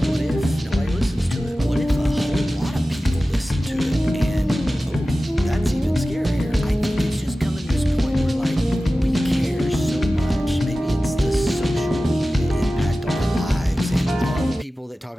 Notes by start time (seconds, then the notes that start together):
0.01 C2 D#4, snare, shekere
0.14 D4, closed hi-hat, shekere
0.29 D3 G4, closed hi-hat, high conga
0.43 D#2 C3, open hi-hat, high conga, low conga, shekere
0.58 muted fingered electric bass stroke, closed hi-hat, shekere
0.72 F1 G3, kick, closed hi-hat, shekere
0.87 F3, kick, snare, closed hi-hat
1.01 kick, snare, closed hi-hat, high conga, shekere
1.18 F1, snare, closed hi-hat, shekere
1.31 C3 A#3, closed hi-hat, shekere
1.46 muted fingered electric bass stroke, closed hi-hat
1.59 A#1 D4, closed hi-hat, low conga, shekere
1.75 D#3, closed hi-hat, high conga, shekere
1.89 C2 D3, kick, closed hi-hat, shekere
2.05 C3, kick, closed hi-hat
2.17 snare, closed hi-hat, high conga, shekere
2.33 C2 D#3, snare, closed hi-hat, shekere
2.47 snare, closed hi-hat, shekere
2.62 snare, closed hi-hat, high conga, low conga
2.75 D#2, open hi-hat, low conga, shekere
2.91 muted fingered electric bass stroke, snare, high conga, shekere
3.05 F1 C3, kick, snare, closed hi-hat, shekere
3.21 kick, snare, closed hi-hat
3.34 kick, snare, closed hi-hat, high conga, shekere
3.49 F1 D3, snare, shekere
3.63 C4, closed hi-hat, shekere
3.79 D#3, muted fingered electric bass stroke, snare
3.92 A#1 D#4, open hi-hat, low conga, shekere
4.07 F3, closed hi-hat, high conga, shekere
4.20 C2 D#3, kick, closed hi-hat, high conga, shekere
4.37 kick, closed hi-hat
4.49 F3, snare, closed hi-hat, high conga, shekere
4.65 C2, snare, shekere
4.78 closed hi-hat, shekere
4.94 D3, closed hi-hat, high conga, low conga
5.08 D#2 C3, open hi-hat, low conga, shekere
5.23 E4, muted fingered electric bass stroke, closed hi-hat, shekere
5.38 F1 G3 F4, kick, snare, closed hi-hat, shekere
5.53 F3 G#3, kick, closed hi-hat
5.66 C4, kick, closed hi-hat, high conga, shekere
5.82 F1 D#4, closed hi-hat, shekere
5.96 C3 D4, closed hi-hat, shekere
6.11 D#4, muted fingered electric bass stroke, closed hi-hat
6.25 A#1 D4, snare, closed hi-hat, low conga, shekere
6.40 D#3 A#3, closed hi-hat, high conga, shekere
6.54 C2 D3 G#3, kick, snare, closed hi-hat, high conga, shekere
6.70 kick, closed hi-hat
6.83 snare, closed hi-hat, high conga, shekere
6.98 C2 D#3, snare, closed hi-hat, shekere
7.12 closed hi-hat, shekere
7.27 closed hi-hat, high conga
7.41 D#2, open hi-hat, high conga, low conga, shekere
7.57 muted fingered electric bass stroke, shekere
7.69 F1 C3 D4, kick, snare, closed hi-hat, shekere
7.86 kick, snare, closed hi-hat
7.99 C4, kick, snare, closed hi-hat, high conga, shekere
8.14 F1 D3, snare, shekere
8.29 closed hi-hat, shekere
8.43 D#3, muted fingered electric bass stroke, snare
8.56 A#1 A#3, open hi-hat, low conga, shekere
8.72 F3, closed hi-hat, high conga, shekere
8.85 C2 D#3 C4, kick, closed hi-hat, shekere
9.02 kick, closed hi-hat
9.14 F3, snare, closed hi-hat, high conga, shekere
9.30 C2, snare, shekere
9.42 F4, closed hi-hat, shekere
9.59 D3, snare, closed hi-hat, high conga, low conga
9.72 D#2 C3 D#4, open hi-hat, high conga, low conga, shekere
9.88 snare, closed hi-hat, high conga, shekere
10.02 F1 G3, kick, closed hi-hat, shekere
10.16 F3 G#3 A#3 D#4 G4, kick, snare, closed hi-hat
10.30 D4, kick, closed hi-hat, high conga, shekere
10.46 F1, snare, closed hi-hat, shekere
10.60 C3 D#4, closed hi-hat, shekere
10.74 G#3 A#3 D#4 G4, muted fingered electric bass stroke, closed hi-hat
10.88 A#1, closed hi-hat, low conga, shekere
11.04 D#3, closed hi-hat, high conga, shekere
11.19 C2 D3 G4, kick, snare, closed hi-hat, shekere
11.34 C3, kick, snare, closed hi-hat
11.47 F4, snare, closed hi-hat, high conga, shekere
11.62 C2 D#3 D#4 G4, snare, closed hi-hat, shekere
11.75 G#3 A#3 D#4 G4, closed hi-hat, shekere
11.91 snare, closed hi-hat, high conga, low conga
12.04 D#2 D#4, open hi-hat, high conga, low conga, shekere
12.20 muted fingered electric bass stroke, snare, shekere
12.34 F1 C3 F4, kick, snare, closed hi-hat, shekere
12.49 G#3 A#3 D#4 G4, kick, closed hi-hat
12.62 kick, snare, closed hi-hat, high conga, shekere
12.78 F1 D3, snare, shekere
12.91 closed hi-hat, shekere
13.07 D#3 G#3 A#3 D#4 G4, muted fingered electric bass stroke, snare
13.20 A#1, open hi-hat, low conga, shekere
13.35 F3, closed hi-hat, high conga, shekere
13.48 C2 D#3, kick, closed hi-hat, high conga, shekere
13.66 kick, closed hi-hat
13.77 F3, snare, closed hi-hat, high conga, shekere
13.92 C2 D#4 G4, snare, shekere
14.06 G#3 A#3 D#4 F4, closed hi-hat, shekere
14.21 D3, snare, closed hi-hat, high conga
14.35 D#2 D#3 C4, open hi-hat, low conga, shekere
14.51 A3, muted fingered electric bass stroke, closed hi-hat, shekere